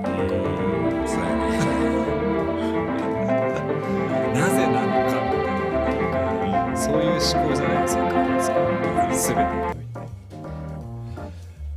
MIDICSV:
0, 0, Header, 1, 7, 480
1, 0, Start_track
1, 0, Tempo, 540541
1, 36, Time_signature, 3, 2, 24, 8
1, 8635, End_track
2, 0, Start_track
2, 0, Title_t, "Marimba"
2, 0, Program_c, 0, 12
2, 34, Note_on_c, 0, 74, 86
2, 192, Note_off_c, 0, 74, 0
2, 274, Note_on_c, 0, 72, 71
2, 392, Note_on_c, 0, 69, 83
2, 432, Note_off_c, 0, 72, 0
2, 551, Note_off_c, 0, 69, 0
2, 634, Note_on_c, 0, 67, 61
2, 749, Note_on_c, 0, 74, 82
2, 792, Note_off_c, 0, 67, 0
2, 910, Note_off_c, 0, 74, 0
2, 993, Note_on_c, 0, 69, 60
2, 1113, Note_on_c, 0, 74, 74
2, 1152, Note_off_c, 0, 69, 0
2, 1271, Note_off_c, 0, 74, 0
2, 1357, Note_on_c, 0, 76, 60
2, 1476, Note_on_c, 0, 74, 93
2, 1513, Note_off_c, 0, 76, 0
2, 1632, Note_off_c, 0, 74, 0
2, 1712, Note_on_c, 0, 72, 69
2, 1834, Note_on_c, 0, 69, 88
2, 1871, Note_off_c, 0, 72, 0
2, 1992, Note_off_c, 0, 69, 0
2, 2078, Note_on_c, 0, 67, 64
2, 2200, Note_on_c, 0, 74, 79
2, 2233, Note_off_c, 0, 67, 0
2, 2354, Note_off_c, 0, 74, 0
2, 2435, Note_on_c, 0, 69, 64
2, 2556, Note_on_c, 0, 74, 84
2, 2592, Note_off_c, 0, 69, 0
2, 2712, Note_off_c, 0, 74, 0
2, 2797, Note_on_c, 0, 76, 62
2, 2908, Note_off_c, 0, 76, 0
2, 2918, Note_on_c, 0, 76, 87
2, 3073, Note_off_c, 0, 76, 0
2, 3159, Note_on_c, 0, 74, 68
2, 3278, Note_on_c, 0, 69, 88
2, 3313, Note_off_c, 0, 74, 0
2, 3433, Note_off_c, 0, 69, 0
2, 3518, Note_on_c, 0, 67, 68
2, 3637, Note_on_c, 0, 76, 88
2, 3673, Note_off_c, 0, 67, 0
2, 3793, Note_off_c, 0, 76, 0
2, 3882, Note_on_c, 0, 69, 63
2, 3999, Note_on_c, 0, 76, 78
2, 4035, Note_off_c, 0, 69, 0
2, 4154, Note_off_c, 0, 76, 0
2, 4237, Note_on_c, 0, 79, 64
2, 4357, Note_on_c, 0, 76, 98
2, 4393, Note_off_c, 0, 79, 0
2, 4513, Note_off_c, 0, 76, 0
2, 4596, Note_on_c, 0, 74, 78
2, 4721, Note_on_c, 0, 69, 97
2, 4752, Note_off_c, 0, 74, 0
2, 4874, Note_off_c, 0, 69, 0
2, 4962, Note_on_c, 0, 67, 65
2, 5081, Note_on_c, 0, 76, 90
2, 5115, Note_off_c, 0, 67, 0
2, 5234, Note_off_c, 0, 76, 0
2, 5318, Note_on_c, 0, 69, 74
2, 5441, Note_on_c, 0, 76, 84
2, 5473, Note_off_c, 0, 69, 0
2, 5594, Note_off_c, 0, 76, 0
2, 5682, Note_on_c, 0, 79, 66
2, 5801, Note_on_c, 0, 77, 88
2, 5835, Note_off_c, 0, 79, 0
2, 5954, Note_off_c, 0, 77, 0
2, 6039, Note_on_c, 0, 76, 74
2, 6159, Note_on_c, 0, 72, 100
2, 6193, Note_off_c, 0, 76, 0
2, 6313, Note_off_c, 0, 72, 0
2, 6401, Note_on_c, 0, 69, 70
2, 6520, Note_on_c, 0, 77, 95
2, 6554, Note_off_c, 0, 69, 0
2, 6674, Note_off_c, 0, 77, 0
2, 6760, Note_on_c, 0, 72, 67
2, 6881, Note_on_c, 0, 77, 93
2, 6914, Note_off_c, 0, 72, 0
2, 7034, Note_off_c, 0, 77, 0
2, 7118, Note_on_c, 0, 81, 73
2, 7236, Note_on_c, 0, 77, 101
2, 7273, Note_off_c, 0, 81, 0
2, 7393, Note_off_c, 0, 77, 0
2, 7478, Note_on_c, 0, 76, 78
2, 7595, Note_on_c, 0, 72, 100
2, 7633, Note_off_c, 0, 76, 0
2, 7752, Note_off_c, 0, 72, 0
2, 7837, Note_on_c, 0, 69, 72
2, 7958, Note_on_c, 0, 77, 103
2, 7993, Note_off_c, 0, 69, 0
2, 8113, Note_off_c, 0, 77, 0
2, 8198, Note_on_c, 0, 72, 72
2, 8315, Note_on_c, 0, 77, 92
2, 8353, Note_off_c, 0, 72, 0
2, 8472, Note_off_c, 0, 77, 0
2, 8555, Note_on_c, 0, 81, 76
2, 8635, Note_off_c, 0, 81, 0
2, 8635, End_track
3, 0, Start_track
3, 0, Title_t, "Grand piano"
3, 0, Program_c, 1, 0
3, 36, Note_on_c, 1, 60, 67
3, 157, Note_on_c, 1, 70, 72
3, 193, Note_off_c, 1, 60, 0
3, 313, Note_off_c, 1, 70, 0
3, 396, Note_on_c, 1, 62, 68
3, 517, Note_on_c, 1, 70, 73
3, 553, Note_off_c, 1, 62, 0
3, 673, Note_off_c, 1, 70, 0
3, 755, Note_on_c, 1, 64, 76
3, 876, Note_on_c, 1, 69, 61
3, 912, Note_off_c, 1, 64, 0
3, 1032, Note_off_c, 1, 69, 0
3, 1115, Note_on_c, 1, 60, 72
3, 1235, Note_on_c, 1, 69, 62
3, 1272, Note_off_c, 1, 60, 0
3, 1392, Note_off_c, 1, 69, 0
3, 1474, Note_on_c, 1, 60, 65
3, 1594, Note_on_c, 1, 70, 70
3, 1632, Note_off_c, 1, 60, 0
3, 1752, Note_off_c, 1, 70, 0
3, 1834, Note_on_c, 1, 62, 65
3, 1953, Note_on_c, 1, 70, 66
3, 1992, Note_off_c, 1, 62, 0
3, 2111, Note_off_c, 1, 70, 0
3, 2193, Note_on_c, 1, 64, 73
3, 2314, Note_on_c, 1, 69, 63
3, 2352, Note_off_c, 1, 64, 0
3, 2472, Note_off_c, 1, 69, 0
3, 2554, Note_on_c, 1, 60, 66
3, 2674, Note_on_c, 1, 69, 65
3, 2712, Note_off_c, 1, 60, 0
3, 2832, Note_off_c, 1, 69, 0
3, 2914, Note_on_c, 1, 60, 66
3, 3034, Note_on_c, 1, 72, 73
3, 3072, Note_off_c, 1, 60, 0
3, 3192, Note_off_c, 1, 72, 0
3, 3275, Note_on_c, 1, 62, 76
3, 3395, Note_on_c, 1, 72, 64
3, 3432, Note_off_c, 1, 62, 0
3, 3552, Note_off_c, 1, 72, 0
3, 3634, Note_on_c, 1, 64, 72
3, 3755, Note_on_c, 1, 69, 69
3, 3792, Note_off_c, 1, 64, 0
3, 3912, Note_off_c, 1, 69, 0
3, 3994, Note_on_c, 1, 60, 75
3, 4113, Note_on_c, 1, 69, 65
3, 4152, Note_off_c, 1, 60, 0
3, 4271, Note_off_c, 1, 69, 0
3, 4356, Note_on_c, 1, 60, 68
3, 4474, Note_on_c, 1, 72, 70
3, 4512, Note_off_c, 1, 60, 0
3, 4632, Note_off_c, 1, 72, 0
3, 4715, Note_on_c, 1, 62, 67
3, 4835, Note_on_c, 1, 72, 73
3, 4872, Note_off_c, 1, 62, 0
3, 4992, Note_off_c, 1, 72, 0
3, 5075, Note_on_c, 1, 64, 73
3, 5195, Note_on_c, 1, 69, 66
3, 5232, Note_off_c, 1, 64, 0
3, 5352, Note_off_c, 1, 69, 0
3, 5436, Note_on_c, 1, 60, 75
3, 5557, Note_on_c, 1, 69, 74
3, 5592, Note_off_c, 1, 60, 0
3, 5713, Note_off_c, 1, 69, 0
3, 5796, Note_on_c, 1, 60, 74
3, 5916, Note_on_c, 1, 72, 75
3, 5952, Note_off_c, 1, 60, 0
3, 6073, Note_off_c, 1, 72, 0
3, 6158, Note_on_c, 1, 62, 70
3, 6277, Note_on_c, 1, 72, 79
3, 6313, Note_off_c, 1, 62, 0
3, 6433, Note_off_c, 1, 72, 0
3, 6516, Note_on_c, 1, 64, 83
3, 6636, Note_on_c, 1, 69, 70
3, 6672, Note_off_c, 1, 64, 0
3, 6793, Note_off_c, 1, 69, 0
3, 6877, Note_on_c, 1, 60, 78
3, 6998, Note_on_c, 1, 69, 76
3, 7033, Note_off_c, 1, 60, 0
3, 7153, Note_off_c, 1, 69, 0
3, 7237, Note_on_c, 1, 60, 73
3, 7356, Note_on_c, 1, 72, 83
3, 7393, Note_off_c, 1, 60, 0
3, 7513, Note_off_c, 1, 72, 0
3, 7596, Note_on_c, 1, 62, 74
3, 7715, Note_on_c, 1, 72, 75
3, 7753, Note_off_c, 1, 62, 0
3, 7872, Note_off_c, 1, 72, 0
3, 7958, Note_on_c, 1, 64, 81
3, 8075, Note_on_c, 1, 69, 71
3, 8113, Note_off_c, 1, 64, 0
3, 8232, Note_off_c, 1, 69, 0
3, 8316, Note_on_c, 1, 60, 83
3, 8438, Note_on_c, 1, 69, 73
3, 8472, Note_off_c, 1, 60, 0
3, 8593, Note_off_c, 1, 69, 0
3, 8635, End_track
4, 0, Start_track
4, 0, Title_t, "French horn"
4, 0, Program_c, 2, 60
4, 34, Note_on_c, 2, 64, 74
4, 2760, Note_off_c, 2, 64, 0
4, 2915, Note_on_c, 2, 67, 70
4, 5641, Note_off_c, 2, 67, 0
4, 5799, Note_on_c, 2, 65, 72
4, 8522, Note_off_c, 2, 65, 0
4, 8635, End_track
5, 0, Start_track
5, 0, Title_t, "String section"
5, 0, Program_c, 3, 48
5, 34, Note_on_c, 3, 64, 73
5, 35, Note_on_c, 3, 58, 76
5, 2760, Note_off_c, 3, 58, 0
5, 2760, Note_off_c, 3, 64, 0
5, 2916, Note_on_c, 3, 67, 81
5, 2917, Note_on_c, 3, 60, 74
5, 5641, Note_off_c, 3, 60, 0
5, 5641, Note_off_c, 3, 67, 0
5, 5794, Note_on_c, 3, 65, 78
5, 5797, Note_on_c, 3, 60, 80
5, 8520, Note_off_c, 3, 65, 0
5, 8521, Note_off_c, 3, 60, 0
5, 8635, End_track
6, 0, Start_track
6, 0, Title_t, "Cello"
6, 0, Program_c, 4, 42
6, 33, Note_on_c, 4, 58, 86
6, 124, Note_off_c, 4, 58, 0
6, 155, Note_on_c, 4, 48, 69
6, 245, Note_off_c, 4, 48, 0
6, 271, Note_on_c, 4, 57, 68
6, 363, Note_off_c, 4, 57, 0
6, 391, Note_on_c, 4, 50, 81
6, 483, Note_off_c, 4, 50, 0
6, 513, Note_on_c, 4, 55, 64
6, 604, Note_off_c, 4, 55, 0
6, 633, Note_on_c, 4, 52, 65
6, 725, Note_off_c, 4, 52, 0
6, 873, Note_on_c, 4, 58, 66
6, 964, Note_off_c, 4, 58, 0
6, 990, Note_on_c, 4, 52, 68
6, 1083, Note_off_c, 4, 52, 0
6, 1111, Note_on_c, 4, 48, 74
6, 1203, Note_off_c, 4, 48, 0
6, 1231, Note_on_c, 4, 57, 75
6, 1323, Note_off_c, 4, 57, 0
6, 1354, Note_on_c, 4, 55, 62
6, 1445, Note_off_c, 4, 55, 0
6, 1472, Note_on_c, 4, 58, 86
6, 1564, Note_off_c, 4, 58, 0
6, 1589, Note_on_c, 4, 48, 70
6, 1682, Note_off_c, 4, 48, 0
6, 1710, Note_on_c, 4, 57, 62
6, 1803, Note_off_c, 4, 57, 0
6, 1831, Note_on_c, 4, 50, 86
6, 1923, Note_off_c, 4, 50, 0
6, 1948, Note_on_c, 4, 55, 68
6, 2041, Note_off_c, 4, 55, 0
6, 2072, Note_on_c, 4, 52, 64
6, 2164, Note_off_c, 4, 52, 0
6, 2312, Note_on_c, 4, 58, 68
6, 2404, Note_off_c, 4, 58, 0
6, 2434, Note_on_c, 4, 52, 74
6, 2525, Note_off_c, 4, 52, 0
6, 2554, Note_on_c, 4, 48, 74
6, 2645, Note_off_c, 4, 48, 0
6, 2677, Note_on_c, 4, 57, 72
6, 2767, Note_off_c, 4, 57, 0
6, 2795, Note_on_c, 4, 55, 71
6, 2886, Note_off_c, 4, 55, 0
6, 2916, Note_on_c, 4, 60, 91
6, 3006, Note_off_c, 4, 60, 0
6, 3036, Note_on_c, 4, 48, 72
6, 3126, Note_off_c, 4, 48, 0
6, 3160, Note_on_c, 4, 57, 69
6, 3249, Note_off_c, 4, 57, 0
6, 3279, Note_on_c, 4, 50, 86
6, 3368, Note_off_c, 4, 50, 0
6, 3401, Note_on_c, 4, 55, 75
6, 3489, Note_off_c, 4, 55, 0
6, 3523, Note_on_c, 4, 52, 71
6, 3611, Note_off_c, 4, 52, 0
6, 3639, Note_on_c, 4, 48, 93
6, 3728, Note_off_c, 4, 48, 0
6, 3760, Note_on_c, 4, 60, 67
6, 3849, Note_off_c, 4, 60, 0
6, 3881, Note_on_c, 4, 52, 76
6, 3969, Note_off_c, 4, 52, 0
6, 3997, Note_on_c, 4, 48, 80
6, 4087, Note_off_c, 4, 48, 0
6, 4121, Note_on_c, 4, 57, 71
6, 4210, Note_off_c, 4, 57, 0
6, 4240, Note_on_c, 4, 55, 70
6, 4329, Note_off_c, 4, 55, 0
6, 4359, Note_on_c, 4, 60, 91
6, 4448, Note_off_c, 4, 60, 0
6, 4483, Note_on_c, 4, 48, 79
6, 4571, Note_off_c, 4, 48, 0
6, 4606, Note_on_c, 4, 57, 74
6, 4692, Note_off_c, 4, 57, 0
6, 4721, Note_on_c, 4, 50, 76
6, 4810, Note_off_c, 4, 50, 0
6, 4840, Note_on_c, 4, 55, 70
6, 4929, Note_off_c, 4, 55, 0
6, 4963, Note_on_c, 4, 52, 67
6, 5051, Note_off_c, 4, 52, 0
6, 5083, Note_on_c, 4, 48, 102
6, 5170, Note_off_c, 4, 48, 0
6, 5204, Note_on_c, 4, 60, 79
6, 5291, Note_off_c, 4, 60, 0
6, 5324, Note_on_c, 4, 52, 76
6, 5411, Note_off_c, 4, 52, 0
6, 5442, Note_on_c, 4, 48, 79
6, 5530, Note_off_c, 4, 48, 0
6, 5564, Note_on_c, 4, 57, 79
6, 5651, Note_off_c, 4, 57, 0
6, 5686, Note_on_c, 4, 55, 71
6, 5773, Note_off_c, 4, 55, 0
6, 5801, Note_on_c, 4, 60, 90
6, 5889, Note_off_c, 4, 60, 0
6, 5922, Note_on_c, 4, 48, 75
6, 6010, Note_off_c, 4, 48, 0
6, 6038, Note_on_c, 4, 57, 75
6, 6128, Note_off_c, 4, 57, 0
6, 6158, Note_on_c, 4, 50, 88
6, 6248, Note_off_c, 4, 50, 0
6, 6278, Note_on_c, 4, 53, 73
6, 6367, Note_off_c, 4, 53, 0
6, 6397, Note_on_c, 4, 52, 74
6, 6487, Note_off_c, 4, 52, 0
6, 6520, Note_on_c, 4, 48, 92
6, 6609, Note_off_c, 4, 48, 0
6, 6639, Note_on_c, 4, 60, 82
6, 6728, Note_off_c, 4, 60, 0
6, 6761, Note_on_c, 4, 52, 87
6, 6849, Note_off_c, 4, 52, 0
6, 6877, Note_on_c, 4, 48, 94
6, 6967, Note_off_c, 4, 48, 0
6, 7000, Note_on_c, 4, 57, 81
6, 7089, Note_off_c, 4, 57, 0
6, 7118, Note_on_c, 4, 53, 78
6, 7207, Note_off_c, 4, 53, 0
6, 7234, Note_on_c, 4, 60, 95
6, 7325, Note_off_c, 4, 60, 0
6, 7354, Note_on_c, 4, 48, 83
6, 7445, Note_off_c, 4, 48, 0
6, 7476, Note_on_c, 4, 57, 77
6, 7566, Note_off_c, 4, 57, 0
6, 7599, Note_on_c, 4, 50, 87
6, 7688, Note_off_c, 4, 50, 0
6, 7714, Note_on_c, 4, 53, 84
6, 7805, Note_off_c, 4, 53, 0
6, 7831, Note_on_c, 4, 52, 74
6, 7923, Note_off_c, 4, 52, 0
6, 7955, Note_on_c, 4, 48, 108
6, 8046, Note_off_c, 4, 48, 0
6, 8075, Note_on_c, 4, 60, 81
6, 8166, Note_off_c, 4, 60, 0
6, 8199, Note_on_c, 4, 52, 84
6, 8288, Note_off_c, 4, 52, 0
6, 8319, Note_on_c, 4, 48, 92
6, 8408, Note_off_c, 4, 48, 0
6, 8437, Note_on_c, 4, 57, 86
6, 8527, Note_off_c, 4, 57, 0
6, 8555, Note_on_c, 4, 53, 81
6, 8635, Note_off_c, 4, 53, 0
6, 8635, End_track
7, 0, Start_track
7, 0, Title_t, "Double bass section"
7, 0, Program_c, 5, 48
7, 36, Note_on_c, 5, 36, 72
7, 2785, Note_off_c, 5, 36, 0
7, 2916, Note_on_c, 5, 45, 72
7, 5665, Note_off_c, 5, 45, 0
7, 5799, Note_on_c, 5, 38, 80
7, 8546, Note_off_c, 5, 38, 0
7, 8635, End_track
0, 0, End_of_file